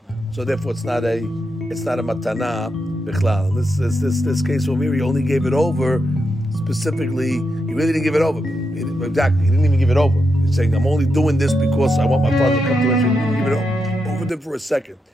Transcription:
0.09 A2
0.47 E3
0.85 E4
1.23 E3
1.61 E4
1.98 E3
2.36 C#4
2.74 E3
3.13 G2
3.51 D3
3.89 B3
4.27 D3
4.65 B3
5.03 D3
5.41 F#3
5.79 D3
6.17 A2
6.55 E3
6.93 E4
7.31 E3
7.69 E4
8.06 E3
8.45 C#4
8.83 E3
9.21 F#2
9.59 C#3
9.97 C#4
10.35 C#3
10.73 C#4
11.10 C#3
11.48 A3 C#5
11.86 C#3 F#5
12.24 A2 C#4
12.62 E3
12.66 B3
13.00 A2
13.04 A3
13.41 F#3

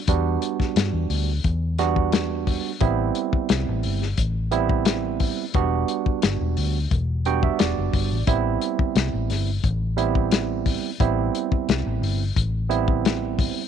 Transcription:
0.07 E2 G3 B3 D4 F#4, kick, closed hi-hat
0.42 closed hi-hat
0.60 kick, snare
0.76 G2, snare, closed hi-hat
0.93 E2
1.10 D2, open hi-hat
1.44 E2, kick, closed hi-hat
1.78 G3 B3 D4 F#4, snare, closed hi-hat
1.96 kick
2.12 snare, closed hi-hat
2.47 kick, open hi-hat
2.80 A1 G3 B3 C4 E4, kick, closed hi-hat
3.15 closed hi-hat
3.33 kick
3.49 C2, snare, closed hi-hat
3.69 A1
3.83 G1, open hi-hat
4.02 snare
4.18 A1, kick, closed hi-hat
4.51 G3 B3 C4 E4, closed hi-hat
4.69 kick
4.85 snare, closed hi-hat
5.20 kick, open hi-hat
5.54 E1 G3 B3 D4 F#4, kick, closed hi-hat
5.88 closed hi-hat
6.06 kick
6.22 G1, snare, closed hi-hat
6.41 E1
6.57 D2, open hi-hat
6.91 E1, kick, closed hi-hat
7.25 G3 B3 D4 F#4 G5, closed hi-hat
7.43 E5, kick
7.59 E1 D5, snare, closed hi-hat
7.78 F#1
7.93 G1, kick, open hi-hat
8.12 A1
8.27 A1 G3 B3 C4 E4, kick, closed hi-hat
8.62 closed hi-hat
8.79 kick
8.95 C2, snare, closed hi-hat
9.13 A1
9.30 G1, snare, open hi-hat
9.64 A1, kick, closed hi-hat
9.97 G3 B3 C4 E4, closed hi-hat
10.15 kick
10.31 snare, closed hi-hat
10.66 kick, open hi-hat
11.00 A1 G3 B3 C4 E4, kick, closed hi-hat
11.35 closed hi-hat
11.52 kick
11.69 C2, snare, closed hi-hat
11.86 A1
12.02 G1, open hi-hat
12.36 A1, kick, closed hi-hat
12.69 G3 B3 C4 E4, closed hi-hat
12.88 kick
13.05 snare, closed hi-hat
13.39 kick, open hi-hat

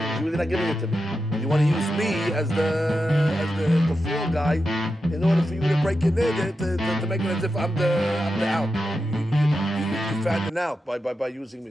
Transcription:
Already playing: A2
0.15 muted distorted electric guitar stroke
0.35 E2
0.55 A2
0.73 A2
0.93 G2
1.12 A2
1.33 A2
1.51 D3
1.71 G2
2.11 A2
2.29 A2
2.50 G2
2.69 A2
2.89 A2
3.09 D3
3.27 G2
3.67 E2
3.86 E2
4.05 D3
4.25 E2
4.45 E2
4.66 A2
4.85 muted distorted electric guitar stroke
5.03 E2
5.22 E2
5.42 E2
5.62 D3
5.82 E2
6.02 E2
6.21 A2
6.42 muted distorted electric guitar stroke
6.60 E2
6.79 A2
6.99 A2
7.19 G2
7.39 A2
7.58 A2
7.77 D3
7.96 G2
8.36 A2
8.55 A2
8.74 G2
8.94 A2
9.13 A2
9.32 D3
9.52 G2
9.91 A2
10.11 A2
10.30 G2

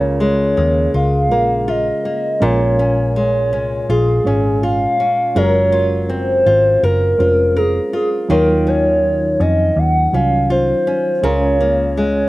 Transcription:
Already playing: C#2 C#3 G#3 A#3 C#4 F4 A#4 C#5
0.20 G#3 C#5
0.57 D#2 A#3
0.94 C#2 F4 F5
1.29 A#1 G#3 A#3 C#4 F4 A#4
1.68 F4 D#5
2.05 A#3
2.40 A#1 A#2 G#3 C#4 F4 A#4 C#5
2.79 C#4
3.16 G#3 C#5
3.52 C2 C#4
3.89 A#1 F4 G#4
4.24 G#1 G#3 C#4 F4 C#5
4.63 F4 F5
5.00 C#4
5.35 F#1 F#3 G#3 C#4 F4 G#4 A#4 C#5
5.44 A#4
5.73 F4
6.09 C4 C5
6.46 G#1 F4
6.83 F#1 A#4
7.18 F1 G#3 C#4 F4 C5
7.57 G#4 A#4
7.93 F4 G#4
8.29 D#2 D#3 F#3 D#4 F4 A#4 C#5
8.67 C#4 C#5
9.40 F2 C#4 D#5
9.76 D#2 F#5
10.12 C2 F#3 C#4 D#4 F4 F5
10.50 F4 C5
10.87 C#4
11.22 C#2 C#3 G#3 C#4 F4 A#4 C#5
11.61 A#3
11.98 G#3 C#5

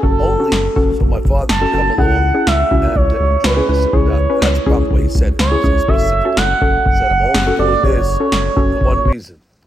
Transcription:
0.03 F#1 C#4 F#4 A4, kick
0.40 C#4 F#4 A4
0.52 F#1, snare
0.76 F#1 C#4 F#4 A4, kick
1.01 F#1, kick
1.25 F#1, kick
1.49 F#1 A5, snare
1.62 C#4 F#4 A4
1.74 F#1 C#4 F#4 A4
1.98 C#2 C#4 E4 G#4 F#5, kick
2.34 C#4 E4 G#4
2.47 C#2 E5, snare
2.71 C#2 C#4 E4 F#4, kick
2.96 C#2 C#5, kick
3.20 C#2
3.44 C#2 B4, snare
3.57 C#4 E4 G#4
3.69 C#2 C#4 E4 B4
3.93 C#2 C#4 E4 G#4 C#5, kick
4.30 C#4 E4 B4
4.42 C#2, snare
4.66 C#2 C#4 E4 G#4, kick
4.91 C#2, kick
5.15 C#2, kick
5.39 C#2 C#5, snare
5.52 C#4 E4 G#4
5.64 C#2 C#4 E4 G#4, kick
5.88 F#1 C#4 F#4 A4 E5, kick
6.25 C#4 F#4 A4
6.37 F#1 F#5, snare
6.61 F#1 C#4 F#4 A4, kick
6.86 F#1 F#5, kick
7.10 F#1
7.34 F#1, snare
7.47 C#4 F#4 A4
7.59 F#1 C#4 F#4 A4 D5
7.83 F#1 C#4 F#4 G#4 C#5, kick
8.20 C#4 F#4 A4
8.32 F#1, snare
8.56 F#1 C#4 F#4 A4, kick
8.81 F#1, kick
9.05 F#1, kick

